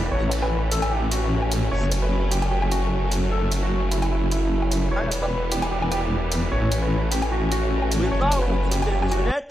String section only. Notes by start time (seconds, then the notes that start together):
Already playing: E3 B3
0.12 A3 C#4
1.71 F#3
4.92 E3 G3 B3
6.52 A3 C#4
8.12 F#3